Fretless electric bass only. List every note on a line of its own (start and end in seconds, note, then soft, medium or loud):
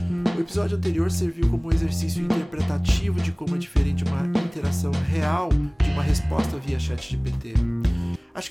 0.10 0.37 F3 medium
0.54 0.94 F2 medium
0.98 1.25 F2 medium
1.43 1.56 A#2 medium
1.72 2.11 F2 loud
2.15 2.42 F3 medium
2.59 2.99 F2 medium
3.02 3.29 F2 medium
3.47 3.60 F3 medium
3.76 4.16 F2 medium
4.19 4.46 F3 medium
4.63 5.03 F2 medium
5.07 5.33 F2 medium
5.51 5.64 D3 medium
5.80 6.20 F2 medium
6.24 6.50 D#2 medium
6.68 6.94 D#2 medium
7.11 7.38 C2 medium
7.55 7.82 A#2 medium
7.85 8.16 F2 medium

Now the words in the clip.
O episódio anterior serviu como um exercício interpretativo de como é diferente uma interação real de uma resposta via chat GPT. Acho